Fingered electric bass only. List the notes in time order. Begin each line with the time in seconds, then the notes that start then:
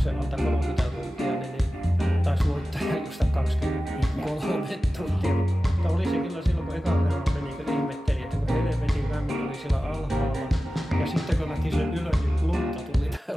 0.00 C2
0.39 D2
1.84 F2
2.01 F2
2.41 D#2
3.22 D2
3.63 D#2
5.09 F#2
5.25 F#2
5.65 F2
6.46 D#2
6.87 F2
8.33 G#1
8.49 A#1
8.89 G#1
9.71 G1
10.11 G#1
11.57 D#2
11.73 D#2
12.13 D2
12.95 C2